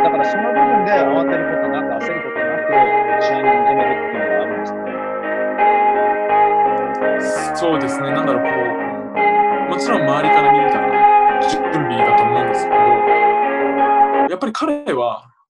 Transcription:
Already playing: analog synth bass G#1, clean electric guitar B2 C#4 D#4 G#4
0.20 clean electric guitar D#4
0.56 analog synth bass C#2, clean electric guitar G#4
0.92 analog synth bass B1, clean electric guitar C#4
1.27 analog synth bass D#2, clean electric guitar D#4
1.64 analog synth bass C#2
2.01 clean electric guitar A#3
2.36 analog synth bass G#1, clean electric guitar D#4
2.71 analog synth bass C2, clean electric guitar G#4
3.08 clean electric guitar D#4
3.43 analog synth bass C#2, clean electric guitar G#4
3.79 analog synth bass D#2, clean electric guitar A#3
4.14 analog synth bass F#1, clean electric guitar D#4
4.51 analog synth bass G#1, clean electric guitar G#2
4.87 clean electric guitar C4
5.23 clean electric guitar D#4
5.58 analog synth bass F#1, clean electric guitar G#4
5.95 clean electric guitar D#4
6.29 analog synth bass G#1, clean electric guitar G#4
6.65 analog synth bass C#2, clean electric guitar C4
7.01 analog synth bass C2, clean electric guitar D#4
7.36 analog synth bass D#2, clean electric guitar D#3
7.72 clean electric guitar C#4
8.07 analog synth bass A#1, clean electric guitar D#4
8.43 analog synth bass F#1, clean electric guitar A#4
8.79 analog synth bass G#1, clean electric guitar G#2
9.14 analog synth bass A#1, clean electric guitar G#4
9.50 analog synth bass C2, clean electric guitar C#4
9.86 analog synth bass C2, clean electric guitar D#4
10.22 analog synth bass C#2, clean electric guitar G#4
10.58 clean electric guitar C4
10.74 analog synth bass C#2
10.93 clean electric guitar G#4
11.28 analog synth bass C#2, clean electric guitar C4
11.65 clean electric guitar F3
11.99 analog synth bass C#2, clean electric guitar G#4
12.36 analog synth bass C2, clean electric guitar C4
12.71 analog synth bass G#1, clean electric guitar G#4
13.06 analog synth bass A#1, clean electric guitar A#2 G#4
13.43 clean electric guitar C#4
13.60 analog synth bass A#1
13.78 clean electric guitar G#4
14.13 analog synth bass A#1, clean electric guitar C#4

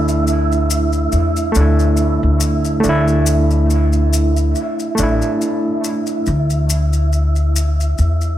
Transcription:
Already playing: upright bass D2, reed electric piano A3 D4 E4, synth texture E4
0.08 maracas
0.27 maracas
0.52 maracas
0.70 maracas
0.93 maracas
1.12 upright bass E2, maracas
1.36 maracas
1.52 reed electric piano A3, maracas
1.56 upright bass D2, reed electric piano D4
1.61 reed electric piano E4
1.79 maracas
1.97 maracas
2.23 upright bass D2
2.40 maracas
2.65 maracas
2.80 reed electric piano A3, maracas
2.84 upright bass D2, reed electric piano D4
2.89 reed electric piano E4
3.08 maracas
3.26 maracas
3.51 maracas
3.70 maracas
3.93 maracas
4.13 maracas
4.37 maracas
4.55 maracas
4.79 maracas
4.95 upright bass A1, reed electric piano A3, maracas
4.99 reed electric piano D4 E4
5.22 maracas
5.41 maracas
5.84 maracas
6.06 maracas
6.26 upright bass D2, maracas
6.50 maracas
6.70 maracas
6.93 maracas
7.13 maracas
7.36 maracas
7.56 maracas
7.80 maracas
7.98 upright bass E2, maracas
8.21 maracas

